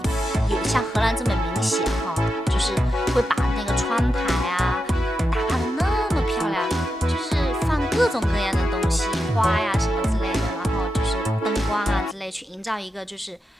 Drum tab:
CC |x---------------|----------------|----------------|----------------|
HH |x-x-x-x-x-x-x-x-|x-x-x-x-x-x-x-x-|x-x-x-x-x-x-x-x-|x-x-x-x-x-x-x-x-|
CB |--x-------------|--x-------------|--x-------------|--x-------------|
SD |----o-------o---|----o-------o---|----o-------o---|----o-------o---|
T2 |----------------|----------------|----------------|--o----------o--|
BD |o-o---o-o-------|o-o---o---o-----|o-o---o-o-------|o-o---o-o-o-----|

CC |----------------|
HH |x-x-x-x-x-x-x-x-|
CB |--x-------------|
SD |----o-------o---|
T2 |----------------|
BD |o-o---o-o-------|